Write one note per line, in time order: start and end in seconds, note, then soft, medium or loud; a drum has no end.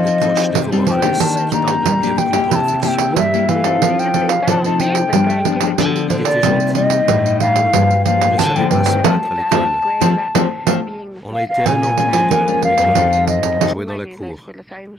0.00 0.52 F3 medium
0.00 0.55 F3 medium
0.00 0.17 C4 medium
0.00 0.17 D#4 medium
0.00 0.18 A4 medium
0.00 0.61 D#5 medium
0.07 pandeiro soft
0.21 0.66 C4 medium
0.21 0.66 D#4 medium
0.21 0.66 A4 medium
0.21 pandeiro medium
0.37 pandeiro medium
0.55 0.69 C3 medium
0.55 1.17 C3 medium
0.55 pandeiro medium
0.72 0.87 G3 medium
0.72 0.99 C4 medium
0.72 0.99 D#4 medium
0.72 1.00 A4 medium
0.72 pandeiro soft
0.86 1.02 F3 medium
0.86 0.92 A5 medium
0.86 pandeiro medium
0.91 1.22 G5 medium
1.02 1.18 D#3 medium
1.02 1.47 A#3 medium
1.02 1.47 D4 medium
1.02 1.48 G4 medium
1.02 pandeiro medium
1.20 1.76 D#3 medium
1.20 1.83 D#3 soft
1.20 1.52 A5 medium
1.20 pandeiro medium
1.37 pandeiro soft
1.52 1.83 A#3 soft
1.52 1.84 D4 medium
1.52 1.84 G4 medium
1.52 2.19 A#5 loud
1.52 pandeiro medium
1.68 pandeiro medium
1.86 2.48 A#2 medium
1.86 2.41 G3 medium
1.86 pandeiro medium
2.03 2.30 A#3 medium
2.03 2.30 D4 medium
2.03 2.30 G4 medium
2.03 pandeiro soft
2.18 2.54 G5 medium
2.18 pandeiro medium
2.33 2.78 A#3 medium
2.33 2.78 E4 medium
2.33 2.78 G4 medium
2.33 pandeiro medium
2.51 3.16 C3 medium
2.51 3.14 C3 medium
2.51 2.57 B5 medium
2.51 pandeiro medium
2.56 2.83 A5 loud
2.68 pandeiro soft
2.83 3.28 A#3 medium
2.83 3.28 E4 medium
2.83 3.28 G4 medium
2.83 2.89 A5 medium
2.83 pandeiro medium
2.88 3.14 G5 medium
2.98 pandeiro medium
3.16 3.79 G2 medium
3.16 3.44 G3 medium
3.16 3.50 E5 medium
3.16 pandeiro medium
3.34 3.61 A#3 medium
3.34 3.61 E4 medium
3.34 3.61 G4 medium
3.34 pandeiro soft
3.48 3.77 E3 medium
3.48 4.01 F5 medium
3.48 pandeiro medium
3.64 4.09 C4 medium
3.64 4.09 D#4 medium
3.64 4.09 A4 medium
3.64 pandeiro medium
3.82 4.38 F3 medium
3.82 4.44 F3 medium
3.82 pandeiro medium
3.99 4.31 G5 medium
3.99 pandeiro soft
4.14 4.34 C4 medium
4.14 4.34 D#4 medium
4.14 4.34 A4 medium
4.14 pandeiro medium
4.29 4.50 F5 medium
4.29 pandeiro medium
4.47 5.10 C3 medium
4.47 5.03 F3 medium
4.47 4.59 C4 medium
4.47 4.59 D#4 medium
4.47 4.59 A4 medium
4.47 4.64 A5 medium
4.47 pandeiro medium
4.64 5.08 C4 medium
4.64 5.09 D#4 medium
4.64 5.09 A4 medium
4.64 4.82 A5 medium
4.64 pandeiro soft
4.80 5.84 G5 medium
4.80 pandeiro medium
4.95 pandeiro medium
5.13 5.75 G2 medium
5.13 5.32 F3 medium
5.13 5.78 G3 medium
5.13 5.32 B3 medium
5.13 5.33 D4 medium
5.13 pandeiro medium
5.30 pandeiro soft
5.45 5.55 F3 medium
5.45 5.55 B3 medium
5.45 5.55 D4 medium
5.45 pandeiro medium
5.60 5.72 F3 medium
5.60 5.72 B3 medium
5.60 5.73 D4 medium
5.60 pandeiro medium
5.78 6.40 D3 medium
5.78 6.06 D3 medium
5.78 6.20 F3 medium
5.78 6.20 B3 medium
5.78 6.20 D4 medium
5.78 pandeiro medium
5.96 pandeiro soft
6.10 6.38 D3 medium
6.10 6.16 C5 medium
6.10 pandeiro medium
6.25 6.72 D5 medium
6.25 pandeiro medium
6.43 7.05 C3 medium
6.43 6.99 C3 medium
6.43 6.71 G3 medium
6.43 6.71 A#3 soft
6.43 6.71 D#4 medium
6.43 pandeiro medium
6.60 pandeiro soft
6.75 7.19 G3 medium
6.75 7.20 A#3 medium
6.75 7.20 D#4 medium
6.75 7.37 D#5 medium
6.75 pandeiro medium
6.90 pandeiro medium
7.08 7.71 G2 medium
7.08 7.64 A2 medium
7.08 pandeiro medium
7.25 7.69 G3 medium
7.25 7.69 D#4 medium
7.25 pandeiro soft
7.40 8.02 F5 medium
7.40 pandeiro medium
7.56 pandeiro medium
7.73 8.39 G2 medium
7.73 8.36 G2 medium
7.73 7.93 F3 medium
7.73 7.93 A#3 medium
7.73 7.93 D4 medium
7.73 pandeiro medium
7.90 pandeiro soft
8.05 8.37 F3 medium
8.05 8.37 A#3 medium
8.05 8.37 D4 medium
8.05 8.40 F5 medium
8.05 pandeiro medium
8.21 pandeiro medium
8.38 8.67 D3 medium
8.38 9.01 D3 medium
8.38 8.58 A5 medium
8.38 pandeiro medium
8.56 8.83 F3 medium
8.56 8.83 A#3 medium
8.56 8.84 D4 medium
8.56 8.70 G5 medium
8.56 pandeiro soft
8.71 8.99 G2 loud
8.71 9.06 G5 medium
8.71 pandeiro medium
8.86 9.04 D#3 medium
8.86 9.03 A3 medium
8.86 9.03 C4 medium
8.86 pandeiro medium
9.04 9.15 F3 medium
9.04 9.17 F3 medium
9.04 9.15 A3 medium
9.04 9.15 C4 medium
9.04 11.00 A5 loud
9.04 pandeiro loud
9.51 9.63 F3 medium
9.51 9.64 F3 loud
9.51 9.62 A3 medium
9.51 9.63 C4 medium
9.51 pandeiro loud
10.01 10.12 F3 medium
10.01 10.14 F3 medium
10.01 10.12 A3 medium
10.01 10.12 C4 medium
10.01 pandeiro medium
10.35 10.47 F3 medium
10.35 10.45 F3 medium
10.35 10.45 A3 medium
10.35 10.45 C4 medium
10.35 pandeiro loud
10.66 10.77 F3 loud
10.66 10.79 F3 medium
10.66 10.78 A3 loud
10.66 10.78 C4 loud
10.66 pandeiro medium
11.34 11.47 F5 medium
11.48 11.67 F5 loud
11.66 12.07 A#2 medium
11.66 12.28 A#2 medium
11.66 12.64 G#5 loud
11.66 pandeiro medium
11.83 pandeiro soft
11.97 12.42 G#3 soft
11.97 12.42 C#4 medium
11.97 12.42 F4 medium
11.97 pandeiro medium
12.13 12.27 F3 medium
12.13 pandeiro medium
12.30 12.93 F2 medium
12.30 12.79 A#3 medium
12.30 pandeiro medium
12.48 12.91 G#3 medium
12.48 12.91 C#4 medium
12.48 12.92 F4 medium
12.48 pandeiro soft
12.62 13.25 F5 loud
12.62 pandeiro soft
12.78 12.92 F#2 medium
12.78 pandeiro medium
12.95 13.38 F2 medium
12.95 13.58 F3 soft
12.95 13.56 C4 medium
12.95 13.56 D#4 soft
12.95 13.57 A4 medium
12.95 pandeiro medium
13.13 pandeiro soft
13.27 13.73 D#5 medium
13.27 pandeiro medium
13.43 13.58 F2 medium
13.43 pandeiro medium
13.61 13.73 F2 medium
13.61 13.73 C3 medium
13.61 13.73 C4 medium
13.61 13.73 D#4 medium
13.61 13.73 A4 medium
13.61 pandeiro medium